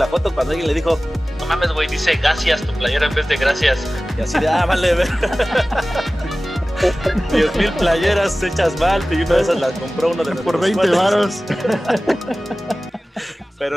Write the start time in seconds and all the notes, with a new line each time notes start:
Already playing: D#3 C#4 F#4 A#4 D#5 A#5
0.04 C#5, closed hi-hat
0.16 D#2 D#5, kick, closed hi-hat
0.29 F#5, closed hi-hat
0.41 D#1 D#3 C#4 F#4 A#4 D#5, open hi-hat, high woodblock
0.54 F#4, closed hi-hat
0.66 D#2 A#4, kick, closed hi-hat
0.78 C#5, closed hi-hat
0.90 D#1 F#5, kick, open hi-hat
1.03 A#4, closed hi-hat
1.15 A#1, kick, closed hi-hat
1.27 C#5, closed hi-hat
1.39 D#1 C#4 F#4 A#4 D#5, open hi-hat
1.52 F#4, closed hi-hat
1.64 G#1 G#2 D#3 F#3 G#3 B3 F#4 G#4 D#5, kick, closed hi-hat
1.77 F#5, closed hi-hat
1.89 G#1, open hi-hat
2.01 F#4, closed hi-hat
2.13 G#2 G#4, kick, clap, closed hi-hat
2.26 B4, closed hi-hat
2.38 G#1 G#2 B3 F#4 G#4 D#5, open hi-hat, high woodblock
2.50 F#5, closed hi-hat
2.62 G#2, kick, closed hi-hat
2.75 F#4, closed hi-hat
2.87 G#1 G#4, kick, open hi-hat
3.00 B4, closed hi-hat
3.11 G#1 D#5, kick, clap, closed hi-hat
3.24 F#5, closed hi-hat
3.36 G#1 G#2 B3 F#4 G#4 D#5, open hi-hat
3.49 F#4, closed hi-hat
3.61 G#1 G#2 B3 F#4 G#4 D#5, kick, closed hi-hat
3.73 B4, closed hi-hat
3.85 G#1 D#5, open hi-hat
3.98 F#5, closed hi-hat
4.10 G#2, kick, clap, closed hi-hat
4.22 F#4, closed hi-hat
4.34 G#1 G#2 B3 F#4 G#4 D#5, open hi-hat, high woodblock
4.47 B4, closed hi-hat
4.59 G#2 D#5, kick, closed hi-hat
4.72 F#5, closed hi-hat
4.84 G#1, kick, open hi-hat
4.96 F#4, closed hi-hat
5.08 G#1 G#4, kick, clap, closed hi-hat
5.21 B4, closed hi-hat
5.33 G#1 B3 F#4 G#4 D#5, open hi-hat
5.45 F#5, closed hi-hat
5.57 D#1 D#3 F#3 A#3 C#4 F#4 A#4 D#5, kick, closed hi-hat
5.70 F#4, closed hi-hat
5.82 D#1 A#4, open hi-hat
5.95 C#5, closed hi-hat
6.07 D#2 D#5, kick, clap, closed hi-hat
6.19 F#5, closed hi-hat
6.31 D#1 D#3 C#4 F#4 A#4 D#5, open hi-hat, high woodblock
6.44 F#4, closed hi-hat
6.56 D#2 A#4, kick, closed hi-hat
6.68 C#5, closed hi-hat
6.80 D#1 D#5, kick, open hi-hat
6.93 F#5, closed hi-hat
7.05 D#1, kick, clap, closed hi-hat
7.18 F#4, closed hi-hat
7.29 D#1 D#3 C#4 F#4 A#4 D#5, open hi-hat
7.42 C#5, closed hi-hat
7.54 D#1 D#3 C#4 F#4 A#4 D#5, closed hi-hat
7.67 F#5, closed hi-hat
7.79 D#1, open hi-hat
7.91 F#4, closed hi-hat, high woodblock
8.03 D#2 A#4, clap, closed hi-hat
8.16 C#5, closed hi-hat
8.28 D#1 D#3 C#4 F#4 A#4 D#5, open hi-hat, high woodblock
8.41 F#5, closed hi-hat
8.53 D#2, closed hi-hat
8.65 F#4, closed hi-hat
8.77 D#1 A#4, open hi-hat
8.90 C#5, closed hi-hat
9.02 D#2 D#5, clap, closed hi-hat
9.14 F#5, closed hi-hat
9.26 D#1 C#4 F#4 A#4 D#5, open hi-hat
9.39 F#4, closed hi-hat
9.51 G#2 D#3 F#3 G#3 B3 F#4 G#4 D#5 D#6, closed hi-hat, downlifter
9.63 closed hi-hat
9.76 closed hi-hat
9.88 closed hi-hat
10.00 closed hi-hat
10.13 closed hi-hat
10.25 G#2 B3 F#4 G#4 D#5, closed hi-hat, high woodblock
10.37 closed hi-hat
10.49 closed hi-hat
10.62 closed hi-hat
10.74 closed hi-hat
10.87 closed hi-hat
10.98 closed hi-hat
11.11 closed hi-hat
11.23 G#2 B3 F#4 G#4 D#5, closed hi-hat
11.36 closed hi-hat
11.48 G#2 B3 F#4 G#4 D#5, closed hi-hat
11.60 closed hi-hat
11.72 closed hi-hat
11.85 closed hi-hat
11.97 closed hi-hat
12.09 closed hi-hat
12.21 G#2 B3 F#4 G#4 D#5, closed hi-hat, high woodblock
12.34 closed hi-hat
12.46 closed hi-hat
12.58 closed hi-hat
12.70 closed hi-hat
12.83 closed hi-hat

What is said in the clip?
la foto cuando alguien le dijo no mames, güey, dice gracias tu playera en vez de gracias. Y así de, ah, vale, ve. 10 mil playeras hechas mal, y una de esas las compró uno de nuestros Por 20 cuates. varos. Pero